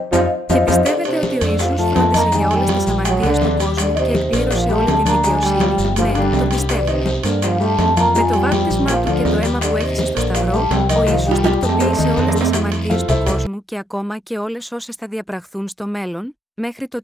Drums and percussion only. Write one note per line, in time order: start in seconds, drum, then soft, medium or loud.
0.13 high bongo loud
0.13 high conga medium
0.13 high timbale loud
0.13 maracas medium
0.49 high bongo medium
0.49 high conga medium
0.49 high timbale medium
0.49 maracas medium
0.68 high bongo loud
0.68 high conga loud
0.68 high timbale medium
0.68 maracas medium
0.86 high bongo medium
0.86 high timbale medium
0.86 long guiro medium
0.86 maracas medium
1.04 high bongo soft
1.04 high conga soft
1.04 high timbale medium
1.04 maracas soft
1.23 high bongo medium
1.23 high conga medium
1.23 low timbale medium
1.23 short guiro medium
1.23 maracas soft
1.41 high bongo soft
1.41 high conga soft
1.41 high timbale medium
1.41 short guiro medium
1.41 maracas medium
1.59 high bongo medium
1.59 high conga soft
1.59 high timbale medium
1.59 long guiro medium
1.59 maracas medium
1.77 high bongo soft
1.77 high conga soft
1.77 maracas soft
1.96 high bongo soft
1.96 low bongo medium
1.96 high conga medium
1.96 high timbale medium
1.96 low timbale medium
1.96 short guiro medium
1.96 maracas soft
2.14 high conga medium
2.14 high timbale medium
2.14 short guiro medium
2.14 maracas medium
2.32 high bongo medium
2.32 long guiro medium
2.32 maracas medium
2.50 high bongo soft
2.50 high conga soft
2.50 high timbale medium
2.50 maracas soft
2.68 high bongo medium
2.68 high conga medium
2.68 high timbale medium
2.68 low timbale medium
2.68 short guiro medium
2.68 maracas soft
2.87 high bongo soft
2.87 high conga soft
2.87 short guiro medium
2.87 maracas medium
3.05 high bongo medium
3.05 high conga soft
3.05 high timbale loud
3.05 long guiro medium
3.05 maracas medium
3.23 high bongo soft
3.23 high conga soft
3.23 high timbale medium
3.23 maracas soft
3.41 high bongo soft
3.41 low bongo medium
3.41 high conga medium
3.41 low timbale medium
3.41 short guiro medium
3.41 maracas soft
3.60 high timbale medium
3.60 short guiro medium
3.60 maracas medium
3.77 high bongo medium
3.77 high conga soft
3.77 high timbale loud
3.77 long guiro medium
3.77 maracas medium
3.96 high bongo soft
3.96 high conga soft
3.96 high timbale medium
3.96 maracas soft
4.14 high bongo medium
4.14 high conga medium
4.14 low timbale medium
4.14 short guiro medium
4.14 maracas soft
4.33 high bongo soft
4.33 high conga soft
4.33 high timbale medium
4.33 short guiro medium
4.33 maracas medium
4.51 high bongo medium
4.51 high conga soft
4.51 high timbale medium
4.51 long guiro medium
4.51 maracas medium
4.69 high bongo soft
4.69 high conga soft
4.69 maracas soft
4.87 high bongo soft
4.87 low bongo medium
4.87 high conga medium
4.87 high timbale medium
4.87 low timbale medium
4.87 short guiro medium
4.87 maracas soft
5.06 high conga medium
5.06 high timbale medium
5.06 short guiro medium
5.06 maracas medium
5.23 high bongo medium
5.23 high conga soft
5.23 long guiro medium
5.23 maracas medium
5.42 high bongo soft
5.42 high conga soft
5.42 high timbale medium
5.42 maracas soft
5.60 high bongo medium
5.60 high conga medium
5.60 high timbale medium
5.60 low timbale medium
5.60 short guiro medium
5.60 maracas soft
5.78 high conga soft
5.78 short guiro medium
5.78 maracas medium
5.85 high bongo medium
5.96 low bongo medium
5.96 high conga soft
5.96 high timbale medium
5.96 long guiro medium
5.96 maracas medium
6.10 low bongo loud
6.15 high conga soft
6.15 high timbale medium
6.15 maracas soft
6.22 low bongo medium
6.33 high conga medium
6.33 low timbale medium
6.33 short guiro medium
6.33 maracas soft
6.46 low bongo medium
6.51 high timbale medium
6.51 short guiro medium
6.51 maracas medium
6.58 low bongo medium
6.69 high bongo medium
6.69 high conga soft
6.69 high timbale loud
6.69 long guiro medium
6.69 maracas medium
6.87 high bongo soft
6.87 high conga soft
6.87 high timbale medium
6.87 maracas soft
7.05 high bongo medium
7.05 high conga loud
7.05 low timbale medium
7.05 short guiro medium
7.05 maracas soft
7.23 high bongo soft
7.23 high conga soft
7.23 high timbale medium
7.23 short guiro medium
7.23 maracas medium
7.42 high bongo medium
7.42 high conga soft
7.42 high timbale medium
7.42 long guiro medium
7.42 maracas medium
7.61 high bongo soft
7.61 high conga soft
7.61 maracas soft
7.79 high bongo soft
7.79 low bongo medium
7.79 high conga medium
7.79 high timbale medium
7.79 low timbale medium
7.79 short guiro medium
7.79 maracas soft
7.97 high conga medium
7.97 high timbale medium
7.97 short guiro medium
7.97 maracas medium
8.15 high bongo medium
8.15 high conga soft
8.15 long guiro medium
8.15 maracas medium
8.33 high bongo soft
8.33 high conga soft
8.33 high timbale medium
8.33 maracas soft
8.52 high bongo medium
8.52 high conga loud
8.52 high timbale medium
8.52 low timbale medium
8.52 short guiro medium
8.52 maracas soft
8.70 high bongo soft
8.70 high conga soft
8.70 short guiro medium
8.70 maracas medium
8.88 high bongo medium
8.88 high conga soft
8.88 high timbale medium
8.88 long guiro medium
8.88 maracas medium
9.07 high bongo soft
9.07 high conga soft
9.07 high timbale medium
9.07 maracas soft
9.25 high bongo soft
9.25 low bongo medium
9.25 high conga medium
9.25 low timbale medium
9.25 short guiro medium
9.25 maracas soft
9.43 high timbale medium
9.43 short guiro medium
9.43 maracas medium
9.61 high bongo medium
9.61 high conga soft
9.61 high timbale medium
9.61 long guiro medium
9.61 maracas medium
9.79 high bongo soft
9.79 high conga soft
9.79 high timbale medium
9.79 maracas soft
9.98 high bongo medium
9.98 high conga medium
9.98 low timbale medium
9.98 short guiro medium
9.98 maracas soft
10.17 high bongo soft
10.17 high conga soft
10.17 high timbale medium
10.17 short guiro medium
10.17 maracas medium
10.35 high bongo medium
10.35 high conga soft
10.35 high timbale medium
10.35 long guiro medium
10.35 maracas medium
10.52 high bongo soft
10.52 high conga soft
10.52 maracas soft
10.71 high bongo soft
10.71 low bongo medium
10.71 high conga medium
10.71 high timbale medium
10.71 low timbale medium
10.71 short guiro medium
10.71 maracas soft
10.89 high conga medium
10.89 high timbale medium
10.89 short guiro medium
10.89 maracas medium
11.07 high bongo medium
11.07 high conga soft
11.07 high timbale medium
11.07 long guiro medium
11.07 maracas medium
11.26 high bongo soft
11.26 high conga soft
11.26 maracas soft
11.31 high timbale loud
11.44 high bongo medium
11.44 high conga medium
11.44 high timbale loud
11.44 short guiro medium
11.44 maracas soft
11.62 high bongo medium
11.62 high conga soft
11.62 short guiro medium
11.62 maracas medium
11.69 low timbale medium
11.80 high bongo medium
11.80 high conga soft
11.80 low timbale loud
11.80 long guiro medium
11.80 maracas medium
11.93 low timbale medium
11.98 high conga soft
11.98 maracas soft
12.05 low timbale medium
12.17 low bongo medium
12.17 high conga medium
12.17 low timbale medium
12.17 short guiro medium
12.17 maracas soft
12.28 low timbale loud
12.35 low bongo medium
12.35 short guiro medium
12.35 maracas medium
12.41 low timbale loud
12.53 high bongo medium
12.53 high conga soft
12.53 high timbale medium
12.53 long guiro medium
12.53 maracas medium
12.72 high bongo soft
12.72 high conga soft
12.72 high timbale medium
12.72 maracas soft
12.90 high bongo medium
12.90 high conga loud
12.90 low timbale medium
12.90 short guiro medium
12.90 maracas soft
13.09 high bongo soft
13.09 high conga soft
13.09 low conga medium
13.09 high timbale medium
13.09 short guiro medium
13.09 maracas medium
13.26 high bongo medium
13.26 high conga soft
13.26 low conga medium
13.26 high timbale medium
13.26 long guiro medium
13.26 maracas medium